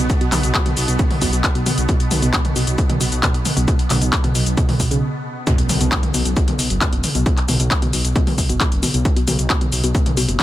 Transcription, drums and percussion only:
0.10 kick loud
0.10 closed hi-hat medium
0.10 shaker soft
0.21 closed hi-hat medium
0.32 clap medium
0.32 open hi-hat loud
0.32 mid tom loud
0.32 shaker medium
0.43 closed hi-hat medium
0.43 shaker soft
0.54 kick loud
0.54 clap loud
0.54 closed hi-hat medium
0.54 shaker soft
0.66 closed hi-hat medium
0.66 mid tom medium
0.77 open hi-hat loud
0.77 shaker medium
0.88 closed hi-hat medium
0.88 shaker soft
0.99 kick loud
0.99 closed hi-hat medium
0.99 shaker soft
1.11 open hi-hat medium
1.11 mid tom medium
1.22 kick medium
1.22 open hi-hat loud
1.22 shaker medium
1.33 closed hi-hat medium
1.33 shaker soft
1.44 kick loud
1.44 clap loud
1.44 closed hi-hat medium
1.44 shaker soft
1.55 closed hi-hat medium
1.66 open hi-hat loud
1.66 mid tom medium
1.66 shaker medium
1.78 closed hi-hat medium
1.78 shaker soft
1.89 kick loud
1.89 closed hi-hat medium
1.89 shaker soft
2.00 closed hi-hat medium
2.11 open hi-hat loud
2.11 mid tom loud
2.11 shaker medium
2.22 closed hi-hat medium
2.22 shaker soft
2.33 kick loud
2.33 clap loud
2.33 closed hi-hat medium
2.33 shaker soft
2.45 closed hi-hat medium
2.45 mid tom medium
2.56 open hi-hat loud
2.56 shaker medium
2.67 closed hi-hat medium
2.67 shaker soft
2.78 kick loud
2.78 closed hi-hat medium
2.78 shaker soft
2.90 closed hi-hat medium
2.90 mid tom loud
3.01 open hi-hat loud
3.01 shaker medium
3.12 closed hi-hat medium
3.12 shaker soft
3.23 kick loud
3.23 clap loud
3.23 closed hi-hat medium
3.23 shaker soft
3.34 closed hi-hat medium
3.45 open hi-hat loud
3.45 mid tom medium
3.45 shaker medium
3.57 closed hi-hat medium
3.57 shaker soft
3.68 kick loud
3.68 closed hi-hat medium
3.68 shaker soft
3.79 closed hi-hat medium
3.90 clap medium
3.90 open hi-hat loud
3.90 mid tom medium
3.90 shaker medium
4.01 closed hi-hat medium
4.01 shaker soft
4.13 kick loud
4.13 clap loud
4.13 closed hi-hat medium
4.13 shaker soft
4.24 closed hi-hat medium
4.24 mid tom medium
4.35 open hi-hat loud
4.35 shaker medium
4.46 closed hi-hat medium
4.46 shaker soft
4.57 kick loud
4.57 closed hi-hat medium
4.57 shaker soft
4.69 open hi-hat medium
4.69 mid tom medium
4.80 kick medium
4.80 open hi-hat loud
4.80 shaker medium
4.91 closed hi-hat medium
4.91 shaker soft
5.47 kick loud
5.47 closed hi-hat medium
5.47 shaker soft
5.58 closed hi-hat medium
5.69 open hi-hat loud
5.69 mid tom medium
5.69 shaker medium
5.81 closed hi-hat medium
5.81 shaker soft
5.92 kick loud
5.92 clap loud
5.92 closed hi-hat medium
5.92 shaker soft
6.03 closed hi-hat medium
6.03 mid tom medium
6.14 open hi-hat loud
6.14 shaker medium
6.25 closed hi-hat medium
6.25 shaker soft
6.37 kick loud
6.37 closed hi-hat medium
6.37 shaker soft
6.48 closed hi-hat medium
6.48 mid tom medium
6.59 open hi-hat loud
6.59 shaker medium
6.70 closed hi-hat medium
6.70 shaker soft
6.81 kick loud
6.81 clap loud
6.81 closed hi-hat medium
6.81 shaker soft
6.93 closed hi-hat medium
7.04 open hi-hat loud
7.04 mid tom medium
7.04 shaker medium
7.15 closed hi-hat medium
7.15 shaker soft
7.26 kick loud
7.26 closed hi-hat medium
7.26 shaker soft
7.37 clap soft
7.37 closed hi-hat medium
7.49 open hi-hat loud
7.49 mid tom medium
7.49 shaker medium
7.60 closed hi-hat medium
7.60 shaker soft
7.71 kick loud
7.71 clap loud
7.71 closed hi-hat medium
7.71 shaker soft
7.82 closed hi-hat medium
7.82 mid tom medium
7.93 open hi-hat loud
7.93 shaker medium
8.05 closed hi-hat medium
8.05 shaker soft
8.16 kick loud
8.16 closed hi-hat medium
8.16 shaker soft
8.27 open hi-hat medium
8.27 mid tom medium
8.38 kick medium
8.38 open hi-hat loud
8.38 shaker medium
8.49 closed hi-hat medium
8.49 shaker soft
8.60 kick loud
8.60 clap loud
8.60 closed hi-hat medium
8.60 shaker soft
8.72 closed hi-hat medium
8.83 open hi-hat loud
8.83 mid tom medium
8.83 shaker medium
8.94 closed hi-hat medium
8.94 shaker soft
9.05 kick loud
9.05 closed hi-hat medium
9.05 shaker soft
9.16 closed hi-hat medium
9.28 open hi-hat loud
9.28 mid tom medium
9.28 shaker medium
9.39 closed hi-hat medium
9.39 shaker soft
9.50 kick loud
9.50 clap loud
9.50 closed hi-hat medium
9.50 shaker soft
9.61 closed hi-hat medium
9.61 mid tom medium
9.72 open hi-hat loud
9.72 shaker medium
9.84 closed hi-hat medium
9.84 shaker soft
9.95 kick loud
9.95 closed hi-hat medium
9.95 shaker soft
10.06 closed hi-hat medium
10.06 mid tom medium
10.17 open hi-hat loud
10.17 shaker medium
10.29 closed hi-hat medium
10.29 shaker soft

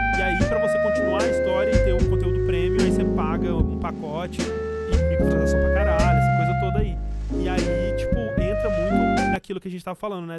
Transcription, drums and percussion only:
0.13 snare soft
0.40 brush sweep soft
0.40 snare soft
1.19 snare soft
1.19 hi-hat pedal soft
1.72 snare soft
1.99 brush sweep soft
1.99 snare soft
2.79 snare soft
2.79 hi-hat pedal soft
3.59 brush sweep soft
4.39 snare soft
4.39 hi-hat pedal soft
4.92 snare soft
5.18 brush sweep soft
5.99 snare soft
5.99 hi-hat pedal soft
6.79 brush sweep soft
7.57 snare soft
7.57 hi-hat pedal soft
8.37 brush sweep soft
9.17 snare soft
9.17 hi-hat pedal soft

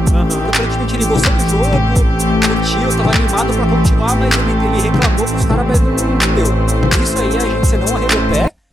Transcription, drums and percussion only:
0.07 kick loud
0.07 shaker medium
0.30 shaker medium
0.54 clap loud
0.54 shaker medium
1.01 shaker medium
1.16 low bongo medium
1.25 kick loud
1.25 clap loud
1.39 shaker medium
1.49 shaker medium
1.63 shaker soft
1.73 low bongo soft
1.96 kick loud
1.96 shaker medium
2.20 shaker medium
2.43 clap loud
2.43 shaker medium
2.91 shaker medium
3.05 low bongo soft
3.14 kick loud
3.14 clap loud
3.29 shaker medium
3.38 shaker medium
3.52 shaker soft
3.85 kick loud
3.85 shaker medium
4.08 shaker medium
4.32 clap loud
4.32 shaker medium
4.79 shaker medium
4.94 low bongo soft
5.03 kick loud
5.03 clap loud
5.18 shaker medium
5.27 shaker medium
5.41 kick medium
5.41 shaker soft
5.51 low bongo soft
5.74 kick loud
5.74 shaker medium
5.98 cabasa medium
5.98 shaker medium
6.21 clap loud
6.21 shaker medium
6.45 cabasa medium
6.68 shaker soft
6.83 low bongo soft
6.92 kick loud
6.92 clap loud
6.92 cabasa medium
7.07 shaker medium
7.16 shaker soft
7.31 shaker soft
7.40 cabasa medium
7.63 kick loud
7.63 shaker medium
7.87 cabasa medium
7.87 shaker soft
8.10 clap loud
8.10 shaker medium
8.34 cabasa medium

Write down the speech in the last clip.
Aham. Porque aparentemente ele gostou do jogo, curtiu, tava animado pra continuar, mas ele, ele reclamou com os caras, mas não, não deu. Isso aí a agência não arredou pé